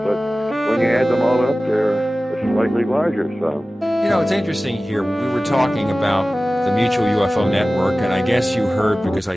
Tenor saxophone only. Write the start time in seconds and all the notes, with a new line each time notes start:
Already playing: A3
0.51 D4
0.77 C4
1.60 C4
3.82 E4
4.93 D4
5.76 C#4
6.34 B3
7.43 C4
7.99 B3
8.25 C4
8.81 A3
9.05 G3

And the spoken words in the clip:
But when you add them all up, they're a slightly larger sum. You know, it's interesting here. We were talking about the Mutual UFO Network, and I guess you heard because I